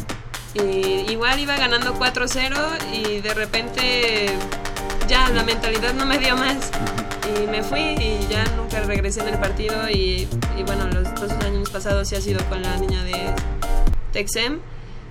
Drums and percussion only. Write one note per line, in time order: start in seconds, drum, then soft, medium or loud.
0.10 kick loud
0.10 clap medium
0.10 closed hi-hat medium
0.10 cabasa soft
0.34 clap medium
0.34 open hi-hat loud
0.34 cabasa medium
0.48 cabasa soft
0.59 kick loud
0.59 clap medium
0.59 closed hi-hat medium
0.59 cabasa soft
0.72 closed hi-hat medium
0.84 clap medium
0.84 open hi-hat medium
0.84 cabasa medium
0.98 cabasa soft
1.08 kick loud
1.08 clap medium
1.08 closed hi-hat medium
1.08 cabasa soft
1.22 closed hi-hat soft
1.33 clap medium
1.33 open hi-hat loud
1.33 cabasa medium
1.33 high woodblock medium
1.47 cabasa soft
1.57 kick loud
1.57 clap medium
1.57 closed hi-hat medium
1.57 cabasa soft
1.71 closed hi-hat soft
1.82 clap medium
1.82 open hi-hat medium
1.82 cabasa medium
1.82 high woodblock medium
1.95 closed hi-hat soft
1.95 cabasa soft
2.07 kick loud
2.07 clap medium
2.07 closed hi-hat medium
2.07 cabasa soft
2.31 clap medium
2.31 open hi-hat loud
2.31 cabasa medium
2.45 cabasa soft
2.56 kick loud
2.56 clap medium
2.56 closed hi-hat medium
2.56 cabasa soft
2.69 closed hi-hat medium
2.80 clap medium
2.80 open hi-hat medium
2.80 cabasa medium
2.94 cabasa soft
3.05 kick loud
3.05 clap medium
3.05 closed hi-hat medium
3.05 cabasa soft
3.18 closed hi-hat soft
3.30 clap medium
3.30 open hi-hat loud
3.30 cabasa medium
3.30 high woodblock medium
3.43 cabasa soft
3.54 kick loud
3.54 clap medium
3.54 closed hi-hat medium
3.54 cabasa soft
3.67 closed hi-hat soft
3.79 clap medium
3.79 open hi-hat medium
3.79 cabasa medium
3.79 high woodblock medium
3.92 closed hi-hat medium
3.92 cabasa soft
4.03 kick loud
4.03 clap medium
4.03 closed hi-hat medium
4.03 cabasa soft
4.17 clap medium
4.28 clap loud
4.28 open hi-hat loud
4.28 cabasa medium
4.41 clap medium
4.41 cabasa soft
4.53 kick loud
4.53 clap medium
4.53 closed hi-hat medium
4.53 cabasa soft
4.66 clap medium
4.66 closed hi-hat medium
4.77 clap loud
4.77 open hi-hat medium
4.77 cabasa medium
4.90 clap medium
4.90 cabasa soft
5.02 kick loud
5.02 clap medium
5.02 closed hi-hat medium
5.02 cabasa soft
5.15 clap medium
5.15 closed hi-hat soft
5.26 clap medium
5.26 open hi-hat loud
5.26 cabasa medium
5.26 high woodblock medium
5.40 clap medium
5.40 cabasa soft
5.51 kick loud
5.51 clap loud
5.51 closed hi-hat medium
5.51 cabasa soft
5.64 clap medium
5.64 closed hi-hat soft
5.75 clap loud
5.75 open hi-hat medium
5.75 cabasa medium
5.75 high woodblock medium
5.89 clap medium
5.89 closed hi-hat medium
5.89 cabasa soft
6.00 kick loud
6.00 clap loud
6.00 closed hi-hat medium
6.00 cabasa soft
6.13 clap loud
6.13 closed hi-hat soft
6.25 clap loud
6.25 open hi-hat loud
6.25 cabasa medium
6.38 clap medium
6.38 closed hi-hat soft
6.38 cabasa soft
6.49 kick loud
6.49 clap loud
6.49 closed hi-hat medium
6.49 cabasa soft
6.63 clap medium
6.63 closed hi-hat medium
6.74 clap loud
6.74 open hi-hat medium
6.74 cabasa medium
6.87 clap medium
6.87 cabasa soft
6.98 kick loud
6.98 clap loud
6.98 closed hi-hat medium
6.98 cabasa soft
6.98 high woodblock medium
7.12 clap medium
7.12 closed hi-hat soft
7.23 kick medium
7.23 clap loud
7.23 open hi-hat loud
7.23 cabasa medium
7.23 high woodblock medium
7.36 clap loud
7.36 cabasa soft
7.97 kick loud
7.97 closed hi-hat medium
7.97 crash loud
7.97 cabasa soft
8.21 open hi-hat loud
8.21 cabasa medium
8.35 closed hi-hat medium
8.35 cabasa soft
8.46 kick loud
8.46 clap loud
8.46 closed hi-hat medium
8.46 cabasa soft
8.71 open hi-hat loud
8.71 cabasa medium
8.84 closed hi-hat medium
8.84 cabasa soft
8.95 kick loud
8.95 closed hi-hat medium
8.95 cabasa soft
9.08 closed hi-hat soft
9.20 open hi-hat loud
9.20 cabasa medium
9.20 high woodblock medium
9.34 cabasa soft
9.44 kick loud
9.44 clap loud
9.44 closed hi-hat medium
9.44 cabasa soft
9.69 open hi-hat loud
9.69 cabasa medium
9.69 high woodblock medium
9.83 cabasa soft
9.93 kick loud
9.93 closed hi-hat medium
9.93 cabasa soft
10.18 open hi-hat loud
10.18 cabasa medium
10.31 closed hi-hat medium
10.31 cabasa soft
10.43 kick loud
10.43 clap loud
10.43 closed hi-hat medium
10.43 cabasa soft
10.67 open hi-hat loud
10.67 cabasa medium
10.81 closed hi-hat medium
10.81 cabasa soft
10.92 kick loud
10.92 closed hi-hat medium
10.92 cabasa soft
11.05 closed hi-hat soft
11.16 open hi-hat loud
11.16 cabasa medium
11.16 high woodblock medium
11.30 cabasa soft
11.41 kick loud
11.41 clap loud
11.41 closed hi-hat medium
11.41 cabasa soft
11.66 open hi-hat loud
11.66 cabasa medium
11.66 high woodblock medium
11.79 cabasa soft
11.90 kick loud
11.90 closed hi-hat medium
11.90 cabasa soft
12.15 open hi-hat loud
12.15 cabasa medium
12.28 closed hi-hat medium
12.28 cabasa soft
12.39 kick loud
12.39 clap loud
12.39 closed hi-hat medium
12.39 cabasa soft
12.64 open hi-hat loud
12.64 cabasa medium
12.77 closed hi-hat medium
12.77 cabasa soft
12.89 kick loud
12.89 closed hi-hat medium
12.89 cabasa soft
13.02 closed hi-hat soft
13.13 open hi-hat loud
13.13 cabasa medium
13.13 high woodblock medium
13.27 cabasa soft
13.38 kick loud
13.38 clap loud
13.38 closed hi-hat medium
13.38 cabasa soft
13.62 open hi-hat loud
13.62 cabasa medium
13.62 high woodblock medium
13.76 cabasa soft
13.87 kick loud
13.87 closed hi-hat medium
13.87 cabasa soft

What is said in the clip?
Y igual iba ganando 4-0 y de repente ya la mentalidad no me dio más. Y me fui y ya nunca regresé en el partido. Y, y bueno, los dos años pasados sí ha sido con la niña de Texem.